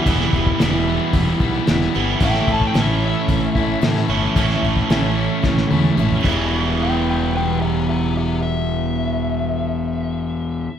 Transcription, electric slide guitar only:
X:1
M:4/4
L:1/16
Q:1/4=111
K:Em
V:1 name="Electric slide guitar"
z16 | g2 a g e2 e8- e2- | e2 z12 z2 | z2 [Bg]2 [Bg]2 [Bg]2 [Ge]2 [Ge]2 [Ge]2 e2- |
e16 |]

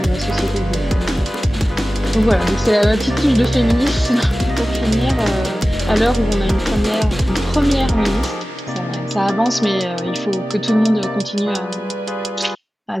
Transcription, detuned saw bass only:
X:1
M:4/4
L:1/16
Q:1/4=172
K:Cm
V:1 name="Detuned saw bass" clef=bass
G,,,3 G,,,3 G,,,3 F,,,4 G,,, z2 | G,,,3 G,,,3 G,,,3 F,,,4 G,,, z2 | C,,3 C,,3 C,,3 B,,,4 C,, z2 | C,,3 C,,3 C,,3 B,,,4 C,, z2 |
F,,,3 F,,,3 F,,,3 E,,,4 F,,, z2 | F,,,3 F,,,3 F,,,3 F,,,4 C,, z2 | z16 | z16 |
z16 |]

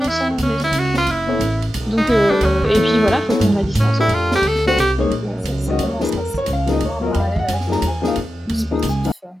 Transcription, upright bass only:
X:1
M:3/4
L:1/8
Q:"Swing" 1/4=177
K:F#phr
V:1 name="Upright bass" clef=bass
E,,2 D,,2 C,,2 | F,,,2 A,,,2 B,,,2 | C,, z D,,2 E,,2 | F,, z (3G,, E,, C,, A,,2 |
=F,,2 D,,2 =C,,2 | [K:Bbphr] B,,,2 D,,2 E,,2 | F,, z D,,2 E,,2 | F,,2 G,,2 =E,,2 |
F,,2 E,,2 D,,2 |]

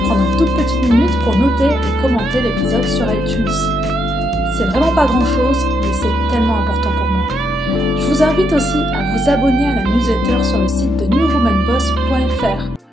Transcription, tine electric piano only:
X:1
M:6/8
L:1/8
Q:3/8=47
K:C
V:1 name="Tine electric piano"
[G,CDEd]6 | [G,CDFA]6 | [G,CDEd]6 | [G,CDFA]6 |
[G,CDEd]6 |]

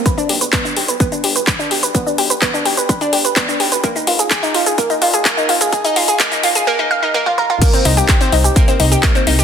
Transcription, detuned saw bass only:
X:1
M:4/4
L:1/8
Q:1/4=127
K:Gphr
V:1 name="Detuned saw bass" clef=bass
z =B,,, z B,,, z G,,, z B,,, | z =B,,, z B,,, z G,,, z B,,, | z B,,, z B,,, z B,, z B,,, | z B,,, z B,,, z4 |
z C,, z C,, z C,, z C,, |]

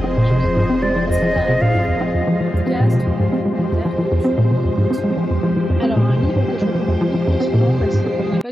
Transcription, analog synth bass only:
X:1
M:4/4
L:1/16
Q:1/4=114
K:Fm
V:1 name="Analog synth bass" clef=bass
C B,, C, F,, A,, C A, F, F,, F, F,, C, B,, A,, F,, C | F,, F, F, F,, C B,, C, F,, A,, C A, F, F,, F, F, F,, | C B,, C, F,, A,, C A, F, F,, F, F, F,, C B,, C, F,, | A,, C A, F, F,, F, F, F,, C B,, C, F,, A,, C A, F, |]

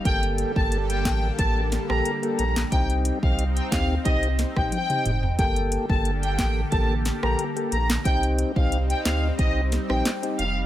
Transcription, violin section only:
X:1
M:4/4
L:1/16
Q:1/4=90
K:Gm
V:1 name="Violin section"
g z2 a z g g z a z2 b z2 b z | g z2 f z g f z e z2 g g3 z | g z2 a z g g z a z2 b z2 b z | g z2 f z g f z e z2 g z2 f z |]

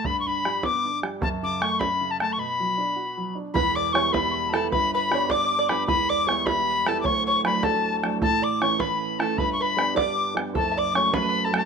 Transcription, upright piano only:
X:1
M:6/8
L:1/8
Q:3/8=103
K:Edor
V:1 name="Upright piano"
G,, D, G, B, D, G, | F,, C, A, C C, A, | B,, F, D F F, D | [E,,,E,,]2 [G,B,E] [G,B,E]2 [G,B,E] |
[G,,,G,,]2 [G,B,D] [G,B,D]2 [G,B,D] | [E,,,E,,]2 [G,B,E] [G,B,E]2 [G,B,E] | [D,,,D,,]2 [F,A,D] [F,A,D]2 [F,A,D] | [A,,,A,,]2 [E,A,C] [E,A,C]2 [E,A,C] |
[G,,,G,,]2 [G,B,D] [G,B,D]2 [G,B,D] | [F,,,F,,]2 [F,A,C] [F,A,C]2 [F,A,C] |]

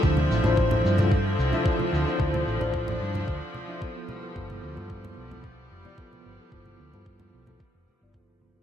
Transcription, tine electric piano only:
X:1
M:4/4
L:1/16
Q:1/4=111
K:Gmix
V:1 name="Tine electric piano"
[F,DEc]3 [F,DEc]4 [F,DEc] z3 [F,DEe] [F,DEc]3 [F,DEc] | [F,DEc]3 [F,DEc]4 [F,DEc] z3 [F,DEe] [F,B,EA]3 [F,B,EA] | [F,B,EA]3 [F,B,EA]4 [F,B,EA] z3 [F,B,Ed] [F,B,EA]3 [F,B,EA] | [F,B,EA]3 [F,B,EA]4 [F,B,EA] z3 [F,B,Ed] [F,B,EA]3 [F,B,EA] |]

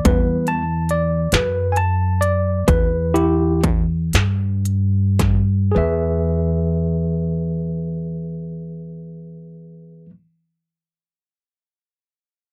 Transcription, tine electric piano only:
X:1
M:12/8
L:1/8
Q:3/8=35
K:Clyd
V:1 name="Tine electric piano"
[E,G,B,B] a d B [^ga] d B [E=G] z4 | [^GBe]12 |]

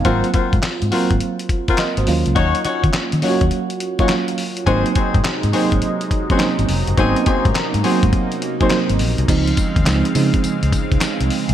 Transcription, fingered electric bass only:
X:1
M:4/4
L:1/16
Q:"Swing 16ths" 1/4=104
K:Abmix
V:1 name="Fingered electric bass" clef=bass
A,,, z2 A,, z A,, z A,,, z4 z A,,, E,, D,, | E,, z2 E, z E, z E,, z8 | A,,, z2 A,, z A,, z A,,, z4 z A,,, F,,, G,,, | A,,, z2 A,, z A,, z A,, z4 z A,,, B,,, C,, |
D,,2 z E,, D,, z D, z2 D,, z D,, z C,, z C,, |]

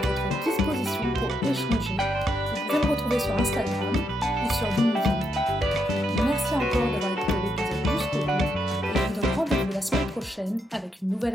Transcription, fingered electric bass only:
X:1
M:4/4
L:1/16
Q:1/4=108
K:G
V:1 name="Fingered electric bass" clef=bass
C,,2 z2 G,,3 C,,3 C,2 A,,,2 G,,,2 | G,,,2 z2 D,,3 G,,,3 G,,3 B,,,3 | G,,,2 z2 D,,3 G,,,3 G,,3 C,,3 | D,,2 z2 A,,,3 D,,3 D,3 F,,3 |
C,, z C,, z C,, z2 C,, z8 |]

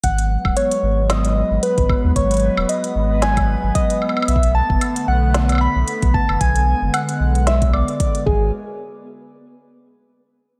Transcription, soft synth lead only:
X:1
M:4/4
L:1/8
Q:"Swing 16ths" 1/4=113
K:Blyd
V:1 name="Soft synth lead"
f2 c2 d2 B2 | c2 d2 g2 d2 | =e =a2 f2 b2 a | g2 f2 =e =d2 G |
z8 |]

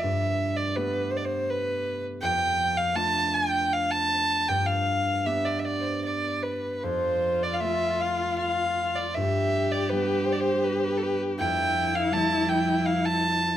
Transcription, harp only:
X:1
M:3/4
L:1/8
Q:1/4=80
K:Gmix
V:1 name="Harp"
G,,2 [A,B,G]4 | F,,2 [A,DF]4 | G,,2 [B,DG]4 | F,,2 [A,CF]4 |
G,,2 [G,B,D]4 | F,,2 [F,G,A,]4 |]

